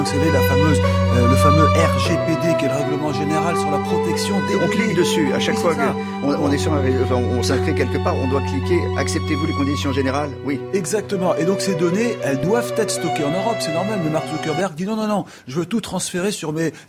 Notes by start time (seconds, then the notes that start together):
Already playing: G2
0.09 F#2 B4 A#5 B5
0.83 C#5 C#6
1.08 D5 D6
1.81 C#5 C#6
2.04 B2 E4 E5 B5
2.81 F#4 F#5
3.07 G2 G4 G5
3.85 A4 A5
4.13 B4 B5
4.99 A4 A5
5.26 G4 G5
5.35 A4
5.43 G4
5.54 A4
5.61 G4
5.71 A4
5.81 G4
5.91 A4
6.01 G4
6.46 F#2 F#4 F#5
7.72 A5
8.63 B5
8.93 C#6
9.81 B5
10.10 B2 F#4 B4
11.12 F#4 B4 D5
11.66 B4
11.92 C#5
12.18 F#4 B4 D5
12.97 F#5
13.19 G4 C#5 E5
14.16 F#5